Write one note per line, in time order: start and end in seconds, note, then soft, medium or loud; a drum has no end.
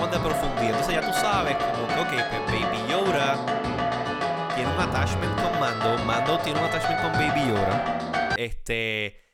0.00 0.12 A2 medium
0.00 0.24 G3 medium
0.00 0.24 C#4 medium
0.00 0.25 E4 medium
0.00 0.29 A4 medium
0.00 0.28 C#5 medium
0.00 0.28 E5 medium
0.15 0.40 C#3 medium
0.15 0.71 E3 medium
0.15 pandeiro medium
0.15 shaker medium
0.15 surdo loud
0.29 0.55 G3 medium
0.29 0.55 C#4 medium
0.29 0.55 E4 medium
0.29 0.42 A4 medium
0.29 0.43 C#5 medium
0.29 0.43 E5 medium
0.29 pandeiro soft
0.29 tamborim medium
0.29 shaker soft
0.43 0.57 G4 soft
0.43 0.57 A4 medium
0.43 0.56 C#5 medium
0.43 0.55 E5 medium
0.43 pandeiro medium
0.43 shaker medium
0.57 0.83 A3 medium
0.57 0.83 C#4 medium
0.57 0.83 F#4 medium
0.57 0.72 A4 medium
0.57 0.72 C#5 medium
0.57 0.71 E5 medium
0.57 pandeiro medium
0.57 tamborim medium
0.57 shaker medium
0.72 1.23 D3 loud
0.72 1.29 D3 medium
0.72 1.00 F#4 soft
0.72 1.01 A4 soft
0.72 1.01 C#5 medium
0.72 1.01 D5 medium
0.72 pandeiro medium
0.72 tamborim medium
0.72 shaker medium
0.72 surdo medium
0.89 1.13 A3 medium
0.89 1.13 C#4 medium
0.89 1.13 F#4 medium
0.89 pandeiro soft
0.89 tamborim medium
0.89 shaker soft
1.01 1.30 F#5 medium
1.01 muted cavaquinho stroke soft
1.01 pandeiro medium
1.15 1.55 A3 medium
1.15 1.56 C#4 medium
1.15 1.56 F#4 medium
1.15 1.30 A4 medium
1.15 1.30 C#5 medium
1.15 1.29 D5 medium
1.15 pandeiro medium
1.15 tamborim medium
1.15 shaker medium
1.31 1.86 A2 medium
1.31 1.69 D3 medium
1.31 1.44 F#4 soft
1.31 1.45 A4 soft
1.31 1.45 C#5 soft
1.31 1.86 D5 medium
1.31 1.45 D5 medium
1.31 pandeiro medium
1.31 shaker medium
1.31 surdo loud
1.46 1.73 A4 medium
1.46 1.73 C#5 medium
1.46 1.72 D5 medium
1.46 pandeiro soft
1.46 tamborim medium
1.46 shaker soft
1.59 1.84 A3 medium
1.59 1.85 C#4 medium
1.59 1.85 F#4 medium
1.59 pandeiro medium
1.59 tamborim medium
1.59 shaker medium
1.73 1.87 D3 loud
1.73 1.88 A4 medium
1.73 1.88 C#5 medium
1.73 1.88 D5 medium
1.73 pandeiro medium
1.73 shaker medium
1.89 2.27 D3 loud
1.89 2.45 D3 medium
1.89 2.17 A3 medium
1.89 2.17 C#4 medium
1.89 2.03 F#4 soft
1.89 2.18 F#4 medium
1.89 2.03 A4 medium
1.89 2.03 C#5 medium
1.89 2.03 D5 medium
1.89 2.18 F#5 medium
1.89 pandeiro medium
1.89 tamborim medium
1.89 shaker medium
1.89 surdo medium
2.04 2.17 A4 medium
2.04 2.17 C#5 medium
2.04 2.18 D5 medium
2.04 pandeiro soft
2.04 shaker soft
2.17 2.47 G#5 medium
2.17 muted cavaquinho stroke soft
2.17 pandeiro medium
2.17 tamborim medium
2.17 shaker medium
2.31 2.45 D3 medium
2.31 2.57 A3 medium
2.31 2.57 C#4 medium
2.31 2.57 F#4 medium
2.31 2.61 A4 medium
2.31 2.61 C#5 medium
2.31 2.60 D5 medium
2.31 pandeiro medium
2.31 shaker medium
2.47 3.03 A2 medium
2.47 2.73 F#3 medium
2.47 3.02 A5 medium
2.47 pandeiro medium
2.47 shaker medium
2.47 surdo loud
2.62 2.87 A3 medium
2.62 2.87 C#4 medium
2.62 2.87 F#4 medium
2.62 2.75 A4 medium
2.62 2.75 C#5 medium
2.62 2.76 D5 medium
2.62 pandeiro soft
2.62 tamborim medium
2.62 shaker soft
2.75 2.90 F#4 medium
2.75 2.89 A4 medium
2.75 2.89 C#5 medium
2.75 2.88 D5 medium
2.75 pandeiro medium
2.75 shaker medium
2.89 3.15 A3 medium
2.89 3.15 D4 medium
2.89 3.16 F#4 medium
2.89 3.04 A4 medium
2.89 3.04 C#5 medium
2.89 3.04 D5 medium
2.89 pandeiro medium
2.89 tamborim medium
2.89 shaker medium
3.05 3.61 B2 medium
3.05 3.56 B2 medium
3.05 3.33 D4 medium
3.05 3.33 A4 medium
3.05 3.33 B4 medium
3.05 3.34 D5 medium
3.05 pandeiro medium
3.05 tamborim medium
3.05 shaker medium
3.05 surdo medium
3.21 3.45 A3 medium
3.21 3.46 D4 medium
3.21 3.46 F#4 medium
3.21 pandeiro soft
3.21 tamborim medium
3.21 shaker soft
3.34 muted cavaquinho stroke soft
3.34 pandeiro medium
3.34 shaker medium
3.48 3.88 A3 medium
3.48 3.88 D4 medium
3.48 3.89 F#4 medium
3.48 3.63 A4 medium
3.48 3.62 B4 medium
3.48 3.62 D5 medium
3.48 pandeiro medium
3.48 tamborim medium
3.48 shaker medium
3.63 4.20 F#2 medium
3.63 4.01 B2 medium
3.63 3.77 D4 soft
3.63 3.77 A4 soft
3.63 3.78 B4 medium
3.63 3.77 D5 medium
3.63 pandeiro medium
3.63 shaker medium
3.63 surdo loud
3.78 4.06 A4 medium
3.78 4.05 B4 medium
3.78 4.04 D5 medium
3.78 pandeiro soft
3.78 tamborim medium
3.78 shaker soft
3.92 4.10 A3 medium
3.92 4.10 D4 medium
3.92 4.10 F#4 medium
3.92 pandeiro medium
3.92 tamborim medium
4.05 4.20 D3 loud
4.05 4.21 A4 medium
4.05 4.20 B4 medium
4.05 4.20 D5 medium
4.05 pandeiro medium
4.05 shaker medium
4.21 4.60 E3 loud
4.21 4.78 E3 medium
4.21 4.50 B3 medium
4.21 4.50 D4 medium
4.21 4.35 E4 soft
4.21 4.36 G#4 medium
4.21 4.50 G#4 medium
4.21 4.36 B4 medium
4.21 4.35 D5 medium
4.21 pandeiro medium
4.21 tamborim medium
4.21 shaker medium
4.21 surdo medium
4.37 4.49 G#4 medium
4.37 4.49 B4 medium
4.37 4.49 D5 medium
4.37 pandeiro soft
4.37 shaker soft
4.50 muted cavaquinho stroke soft
4.50 pandeiro medium
4.50 tamborim medium
4.64 4.77 E3 medium
4.64 4.90 B3 medium
4.64 4.90 D4 medium
4.64 4.94 G#4 medium
4.64 4.90 G#4 medium
4.64 4.93 B4 medium
4.64 4.93 D5 medium
4.64 surdo medium
4.64 pandeiro medium
4.64 shaker medium
4.80 5.05 B2 medium
4.80 5.36 B2 medium
4.80 pandeiro medium
4.80 shaker medium
4.80 surdo loud
4.95 5.20 B3 medium
4.95 5.20 D4 medium
4.95 5.08 G#4 medium
4.95 5.20 G#4 medium
4.95 5.08 B4 medium
4.95 5.08 D5 medium
4.95 surdo medium
4.95 pandeiro soft
4.95 shaker soft
5.08 5.22 F#2 medium
5.08 5.23 E4 medium
5.08 5.23 G#4 medium
5.08 5.22 B4 medium
5.08 5.21 D5 medium
5.08 pandeiro medium
5.08 surdo medium
5.22 5.37 G#2 medium
5.22 5.48 C#4 medium
5.22 5.48 E4 medium
5.22 5.48 G#4 medium
5.22 5.37 G#4 medium
5.22 5.37 B4 medium
5.22 5.37 D5 medium
5.22 pandeiro medium
5.22 shaker medium
5.22 surdo medium
5.38 5.88 A2 loud
5.38 5.94 A3 medium
5.38 5.66 G#4 soft
5.38 5.66 C#5 medium
5.38 5.67 E5 medium
5.38 5.67 A5 medium
5.38 pandeiro medium
5.38 tamborim medium
5.38 shaker medium
5.38 surdo medium
5.53 pandeiro soft
5.53 tamborim medium
5.53 shaker soft
5.67 5.96 E5 medium
5.67 muted cavaquinho stroke soft
5.67 pandeiro medium
5.67 shaker medium
5.80 6.20 C#4 medium
5.80 6.21 E4 medium
5.80 6.21 G#4 medium
5.80 5.96 C#5 medium
5.80 5.95 E5 medium
5.80 5.95 A5 medium
5.80 pandeiro medium
5.80 tamborim medium
5.80 shaker medium
5.96 6.34 A2 medium
5.96 6.52 E3 medium
5.96 6.10 G#4 medium
5.96 6.11 C#5 soft
5.96 6.52 C#5 medium
5.96 6.11 E5 medium
5.96 6.11 A5 medium
5.96 pandeiro medium
5.96 shaker medium
5.96 surdo loud
6.12 6.40 C#5 medium
6.12 6.39 E5 medium
6.12 6.38 A5 medium
6.12 pandeiro soft
6.12 tamborim medium
6.12 shaker soft
6.25 6.50 C#4 medium
6.25 6.50 E4 medium
6.25 6.51 G#4 medium
6.25 pandeiro medium
6.25 tamborim medium
6.25 shaker medium
6.39 6.52 A2 loud
6.39 6.54 C#5 medium
6.39 6.54 E5 medium
6.39 6.53 A5 medium
6.39 pandeiro medium
6.39 shaker medium
6.55 6.92 A2 loud
6.55 7.10 A3 medium
6.55 6.94 C#4 medium
6.55 6.94 E4 medium
6.55 6.69 G#4 soft
6.55 6.95 G#4 medium
6.55 6.69 C#5 medium
6.55 6.83 E5 medium
6.55 6.69 E5 medium
6.55 6.69 A5 medium
6.55 pandeiro medium
6.55 tamborim medium
6.55 shaker medium
6.55 surdo medium
6.71 6.83 C#5 medium
6.71 6.84 E5 medium
6.71 6.84 A5 medium
6.71 pandeiro soft
6.71 shaker soft
6.84 7.12 F#5 medium
6.84 muted cavaquinho stroke soft
6.84 pandeiro medium
6.84 tamborim medium
6.97 7.11 A2 medium
6.97 7.37 C#4 medium
6.97 7.37 E4 medium
6.97 7.38 G#4 medium
6.97 7.27 C#5 medium
6.97 7.26 E5 medium
6.97 7.26 A5 medium
6.97 pandeiro medium
6.97 shaker medium
7.13 7.38 A2 medium
7.13 7.69 E3 medium
7.13 7.68 F#5 medium
7.13 pandeiro medium
7.13 shaker medium
7.13 surdo loud
7.28 7.41 C#5 medium
7.28 7.42 E5 medium
7.28 7.42 A5 medium
7.28 pandeiro soft
7.28 tamborim medium
7.28 shaker soft
7.42 7.67 C#4 medium
7.42 7.67 E4 medium
7.42 7.56 G#4 medium
7.42 7.67 G#4 medium
7.42 7.55 C#5 soft
7.42 7.55 E5 medium
7.42 7.54 A5 medium
7.42 pandeiro medium
7.42 shaker medium
7.55 7.70 C#5 medium
7.55 7.70 E5 medium
7.55 7.70 A5 medium
7.55 pandeiro medium
7.55 tamborim medium
7.55 shaker medium
7.71 8.21 E2 medium
7.71 8.27 E3 medium
7.71 7.81 A#3 medium
7.71 7.99 D4 medium
7.71 7.81 D4 medium
7.71 7.81 G4 medium
7.71 7.99 A#4 medium
7.71 7.99 E5 medium
7.71 8.00 G5 medium
7.71 pandeiro medium
7.71 tamborim medium
7.71 shaker medium
7.71 surdo medium
7.86 8.11 A#3 medium
7.86 8.11 D4 medium
7.86 8.11 G4 medium
7.86 pandeiro soft
7.86 tamborim medium
7.86 shaker soft
8.00 muted cavaquinho stroke soft
8.00 pandeiro medium
8.00 shaker medium
8.13 8.36 A#3 medium
8.13 8.36 D4 medium
8.13 8.36 G4 medium
8.13 8.29 A#4 medium
8.13 8.28 E5 medium
8.13 8.29 F#5 medium
8.13 8.28 G5 medium
8.13 pandeiro medium
8.13 tamborim medium
8.13 shaker medium
8.29 8.36 E2 medium
8.29 8.36 E3 medium
8.29 8.36 D4 soft
8.29 8.36 A#4 soft
8.29 8.36 E5 medium
8.29 8.36 G5 loud
8.29 8.36 G5 medium
8.29 pandeiro medium
8.29 shaker medium
8.29 surdo loud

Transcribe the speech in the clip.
más de profundidad. Entonces ya tú sabes como que, ok, pues Baby Yoda tiene un attachment con Mando, Mando tiene un attachment con Baby Yoda. Este,